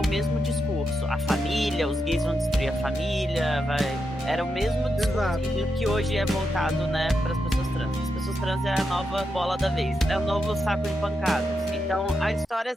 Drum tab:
RD |xxxxxx|xxxxxx|xxxxxx|xxxxxx|
SD |---o--|---o--|--oo--|---o--|
BD |o-----|o-----|o----o|o-----|

RD |xxxxxx|
SD |--oo--|
BD |o-----|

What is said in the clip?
o mesmo discurso. A família, os gays vão destruir a família, vai... Era o mesmo discursinho Exato. que hoje é voltado, né, para as pessoas trans. As pessoas trans é a nova bola da vez. É o novo saco de pancadas. Então, a história